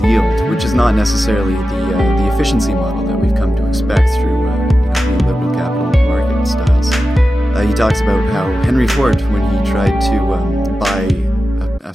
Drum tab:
CP |--------|--------|----x---|----x---|
BD |--------|--------|o--o-o--|o--o-o--|

CP |----x---|----x---|
BD |o--o-o--|o----o--|